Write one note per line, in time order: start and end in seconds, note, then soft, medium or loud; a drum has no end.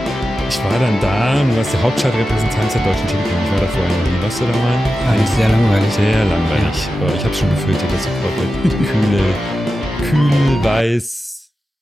0.05 0.17 C2 loud
0.05 0.21 C3 medium
0.05 0.21 G3 loud
0.05 0.20 C4 medium
0.05 0.38 E4 medium
0.05 0.37 G4 medium
0.05 0.39 G5 medium
0.05 snare loud
0.05 crash medium
0.21 0.33 C2 medium
0.21 0.35 C3 medium
0.21 0.36 G3 medium
0.21 0.37 C4 medium
0.21 kick loud
0.36 0.49 C2 medium
0.36 0.53 C3 medium
0.36 0.52 G3 loud
0.36 0.51 C4 loud
0.36 kick loud
0.36 crash medium
0.40 0.84 E4 loud
0.40 0.69 G4 medium
0.40 0.68 G5 medium
0.52 0.65 C2 loud
0.52 0.68 C3 medium
0.52 0.68 G3 loud
0.52 0.69 C4 loud
0.69 0.81 C2 medium
0.69 0.85 C3 medium
0.69 0.84 G3 loud
0.69 0.84 C4 loud
0.69 0.86 A4 medium
0.69 0.86 A5 loud
0.69 snare loud
0.69 crash medium
0.85 0.97 G2 medium
0.85 0.99 C3 medium
0.85 1.00 G3 medium
0.85 1.01 C4 medium
0.85 1.32 E4 loud
0.85 1.31 A4 medium
0.85 1.31 A5 loud
1.00 1.13 C2 medium
1.00 1.18 C3 loud
1.00 1.17 G3 medium
1.00 1.16 C4 medium
1.00 kick loud
1.00 snare medium
1.17 1.29 A2 loud
1.17 1.32 C3 medium
1.17 1.33 G3 loud
1.17 1.33 C4 loud
1.33 1.44 C#2 loud
1.33 1.48 C3 medium
1.33 1.49 G3 medium
1.33 1.49 C4 medium
1.33 1.50 E4 medium
1.33 snare medium
1.49 1.60 D2 medium
1.49 1.65 D3 medium
1.49 1.98 F#3 loud
1.49 1.65 A3 medium
1.49 1.64 D4 medium
1.49 snare loud
1.64 1.76 D2 loud
1.64 1.79 D3 medium
1.64 1.81 A3 medium
1.64 1.80 D4 loud
1.64 1.83 E5 loud
1.64 crash medium
1.69 1.82 E4 medium
1.80 1.92 D2 medium
1.80 1.98 D3 medium
1.80 1.97 A3 loud
1.80 1.96 D4 loud
1.80 2.14 D5 loud
1.84 2.12 D4 medium
1.97 2.08 D2 medium
1.97 2.11 D3 medium
1.97 2.45 F#3 medium
1.97 2.12 A3 medium
1.97 2.13 D4 loud
1.97 snare loud
1.97 crash medium
2.01 2.43 D4 medium
2.12 2.24 D2 medium
2.12 2.29 D3 medium
2.12 2.28 A3 medium
2.12 2.28 D4 medium
2.12 2.29 A4 medium
2.12 2.30 A5 loud
2.29 2.41 D2 medium
2.29 2.43 D3 medium
2.29 2.44 A3 medium
2.29 2.44 D4 loud
2.29 2.59 F#4 medium
2.29 2.60 F#5 loud
2.29 kick loud
2.29 crash medium
2.44 2.56 C2 medium
2.44 2.60 D3 loud
2.44 2.75 F#3 medium
2.44 2.60 A3 loud
2.44 2.58 D4 loud
2.44 kick medium
2.48 2.74 D3 medium
2.60 2.71 D2 loud
2.60 2.74 D3 medium
2.60 2.74 A3 medium
2.60 2.75 D4 loud
2.60 2.91 F#4 medium
2.60 2.93 F#5 loud
2.60 snare loud
2.60 crash medium
2.76 2.88 D2 loud
2.76 2.91 D3 medium
2.76 3.24 F#3 loud
2.76 2.90 A3 medium
2.76 2.90 D4 medium
2.76 kick loud
2.91 3.04 D2 loud
2.91 3.06 D3 medium
2.91 3.07 A3 loud
2.91 3.07 D4 loud
2.91 3.08 E4 medium
2.91 3.10 E5 loud
2.91 kick loud
2.91 crash medium
2.95 3.08 D4 loud
3.07 3.19 D2 medium
3.07 3.23 D3 medium
3.07 3.23 A3 loud
3.07 3.22 D4 loud
3.07 4.01 D4 medium
3.07 4.01 D5 medium
3.23 3.36 D2 loud
3.23 3.37 D3 medium
3.23 3.73 F#3 medium
3.23 3.38 A3 medium
3.23 3.39 D4 loud
3.23 snare loud
3.23 crash medium
3.27 3.72 D4 medium
3.38 3.52 A2 medium
3.38 3.55 D3 medium
3.38 3.55 A3 medium
3.38 3.54 D4 medium
3.43 3.57 D3 medium
3.55 3.68 D2 loud
3.55 3.68 D3 medium
3.55 3.69 A3 loud
3.55 3.70 D4 loud
3.55 kick loud
3.55 crash medium
3.70 3.86 D3 loud
3.70 3.86 A3 loud
3.70 3.85 D4 loud
3.74 3.84 C3 loud
3.74 3.89 D3 loud
3.74 4.04 D3 medium
3.74 4.05 F#3 medium
3.74 4.05 A3 medium
3.74 3.90 A3 medium
3.74 kick medium
3.86 3.99 D2 loud
3.86 4.03 D3 medium
3.86 4.03 A3 medium
3.86 4.03 D4 loud
3.86 snare loud
3.86 crash medium
3.91 4.05 A3 medium
3.91 4.05 D4 medium
4.03 4.16 C2 loud
4.03 4.19 C3 medium
4.03 4.19 G3 medium
4.03 4.18 C4 loud
4.03 kick loud
4.08 4.53 E4 loud
4.19 4.32 C2 loud
4.19 4.34 C3 medium
4.19 4.35 G3 loud
4.19 4.36 C4 loud
4.19 crash medium
4.35 4.48 C2 medium
4.35 4.51 C3 medium
4.35 4.51 G3 medium
4.35 4.50 C4 loud
4.51 4.63 C2 loud
4.51 4.67 C3 medium
4.51 4.68 G3 loud
4.51 4.67 C4 loud
4.51 4.83 G4 loud
4.51 snare loud
4.51 crash medium
4.55 4.98 E4 medium
4.55 4.84 G5 loud
4.68 4.79 C2 medium
4.68 4.83 C3 medium
4.68 4.84 G3 medium
4.68 4.82 C4 medium
4.84 4.96 C2 medium
4.84 4.98 C3 medium
4.84 5.00 G3 medium
4.84 4.99 C4 medium
4.84 5.15 E4 medium
4.84 5.18 E5 loud
4.84 kick loud
4.84 crash medium
4.99 5.12 A1 medium
4.99 5.15 C3 loud
4.99 5.16 G3 loud
4.99 5.14 C4 loud
4.99 5.31 E4 loud
4.99 kick medium
5.04 5.33 C3 medium
5.15 5.27 C2 loud
5.15 5.29 C3 medium
5.15 5.31 G3 medium
5.15 5.30 C4 loud
5.15 5.32 G4 medium
5.15 snare loud
5.15 crash medium
5.19 5.36 G5 loud
5.30 5.44 C2 loud
5.30 5.47 C3 medium
5.30 5.48 G3 medium
5.30 5.47 C4 medium
5.30 kick loud
5.34 5.49 C3 medium
5.34 5.49 C4 medium
5.34 5.48 F#4 medium
5.34 5.51 F#5 medium
5.47 5.60 G1 medium
5.47 5.64 G2 medium
5.47 5.63 D3 loud
5.47 5.62 G3 loud
5.47 5.95 B3 loud
5.47 5.93 D4 medium
5.47 5.72 G4 medium
5.47 kick loud
5.47 crash medium
5.53 5.73 G5 loud
5.63 5.75 G1 loud
5.63 5.78 G2 medium
5.63 5.79 D3 loud
5.63 5.79 G3 loud
5.74 5.81 E4 medium
5.74 5.83 E5 medium
5.79 5.91 G1 medium
5.79 5.96 G2 medium
5.79 5.95 D3 loud
5.79 5.95 G3 loud
5.79 6.12 D4 medium
5.79 snare loud
5.79 crash medium
5.85 6.13 D5 medium
5.94 6.08 D2 medium
5.94 6.11 G2 medium
5.94 6.12 D3 medium
5.94 6.12 G3 medium
5.94 6.44 B3 medium
5.94 6.43 D4 medium
6.12 6.24 G1 loud
6.12 6.29 G2 loud
6.12 6.28 D3 loud
6.12 6.28 G3 loud
6.12 6.58 G4 medium
6.12 6.59 G5 medium
6.12 kick loud
6.12 crash medium
6.29 6.40 E2 medium
6.29 6.44 G2 medium
6.29 6.44 D3 loud
6.29 6.45 G3 loud
6.29 kick medium
6.45 6.56 G1 loud
6.45 6.60 G2 medium
6.45 6.60 D3 medium
6.45 6.59 G3 medium
6.45 6.77 B3 medium
6.45 6.77 D4 medium
6.45 snare medium
6.60 6.71 E1 medium
6.60 6.76 G2 medium
6.60 6.76 D3 medium
6.60 6.76 G3 medium
6.60 floor tom loud
6.76 6.88 G1 medium
6.76 6.92 G2 medium
6.76 6.92 D3 medium
6.76 6.93 G3 loud
6.76 7.89 B3 medium
6.76 7.90 D4 medium
6.76 kick loud
6.76 crash medium
6.92 7.03 G1 medium
6.92 7.08 G2 medium
6.92 7.08 D3 loud
7.07 7.19 G1 medium
7.07 7.23 G2 medium
7.07 7.24 D3 medium
7.07 7.25 D5 loud
7.07 snare loud
7.07 crash medium
7.25 7.36 G1 medium
7.25 7.39 G2 medium
7.25 7.39 D3 medium
7.25 7.41 G3 medium
7.25 7.42 G4 medium
7.25 kick medium
7.40 7.52 D2 medium
7.40 7.55 G2 medium
7.40 7.56 D3 medium
7.40 7.58 D5 loud
7.40 kick loud
7.40 crash medium
7.55 7.67 G1 medium
7.55 7.71 G2 medium
7.55 7.71 D3 medium
7.55 7.74 G4 medium
7.72 7.84 D2 medium
7.72 7.88 G2 medium
7.72 7.88 D3 medium
7.72 7.88 G3 loud
7.72 7.90 D5 medium
7.72 snare loud
7.72 crash medium
7.89 8.01 C2 medium
7.89 8.04 C3 medium
7.89 8.04 G3 medium
7.89 8.05 C4 medium
7.89 9.19 E4 medium
7.89 8.06 G4 medium
7.89 kick loud
7.89 crash loud
8.03 8.15 C2 medium
8.03 8.20 C3 medium
8.03 8.20 G3 medium
8.03 8.22 D5 loud
8.03 crash medium
8.20 8.32 C2 loud
8.20 8.35 C3 medium
8.20 8.36 G3 loud
8.20 8.37 C4 loud
8.20 8.38 G4 medium
8.36 8.48 C2 medium
8.36 8.51 C3 medium
8.36 8.52 G3 medium
8.36 9.02 G4 medium
8.36 snare loud
8.36 crash medium
8.53 8.65 C2 medium
8.53 8.68 C3 medium
8.53 8.68 G3 medium
8.53 kick medium
8.70 8.81 G2 medium
8.70 8.85 C3 medium
8.70 8.85 G3 medium
8.70 kick loud
8.70 crash medium
8.85 8.97 C2 medium
8.85 9.01 C3 medium
8.85 9.02 G3 medium
8.85 9.02 C4 loud
9.01 9.13 G1 loud
9.01 9.17 C3 medium
9.01 9.17 G3 medium
9.01 snare loud
9.01 crash medium
9.18 9.29 A#1 loud
9.18 9.32 A#2 medium
9.18 9.33 F3 medium
9.18 9.34 A#3 medium
9.18 10.48 D4 medium
9.18 9.36 C5 medium
9.18 9.36 E5 medium
9.18 kick loud
9.33 9.45 A#1 medium
9.33 9.48 A#2 medium
9.33 9.48 F3 medium
9.33 9.50 A#3 medium
9.33 9.51 A#4 medium
9.33 9.51 D5 medium
9.33 crash medium
9.49 9.61 A#1 medium
9.49 9.65 A#2 medium
9.49 9.64 F3 medium
9.49 9.83 D5 loud
9.66 9.77 A#1 medium
9.66 9.81 A#2 medium
9.66 9.81 F3 medium
9.66 snare loud
9.66 crash medium
9.82 9.94 A#1 medium
9.82 9.97 A#2 medium
9.82 9.97 F3 medium
9.82 9.98 A#3 loud
9.82 kick medium
9.98 10.10 F2 medium
9.98 10.13 A#2 medium
9.98 10.13 F3 medium
9.98 kick loud
9.98 crash medium
10.14 10.26 A#1 medium
10.14 10.29 A#2 medium
10.14 10.29 F3 medium
10.14 10.47 C6 loud
10.30 10.41 F1 loud
10.30 10.45 A#2 medium
10.30 10.46 F3 medium
10.30 10.46 A#3 loud
10.30 snare loud
10.30 crash medium
10.46 10.65 F2 medium
10.46 10.61 A#2 medium
10.46 10.62 F3 medium
10.46 10.64 A#5 medium
10.46 kick loud
10.62 10.75 F1 loud
10.62 10.77 F2 medium
10.62 10.77 C3 loud
10.62 10.78 F3 loud
10.62 10.81 A3 medium
10.62 10.81 C4 loud
10.62 10.79 G5 medium
10.62 kick loud
10.62 crash medium
10.77 10.81 F1 loud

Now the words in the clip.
ich war dann da, du warst die Hauptstadtrepräsentanz der Deutschen Telekom. Ich war da vorher noch nie. Warst du da mal? Ja, die ist sehr langweilig. Sehr langweilig. Ja. Ich habe schon befürchtet, dass so Corporate kühle, kühl, weiß,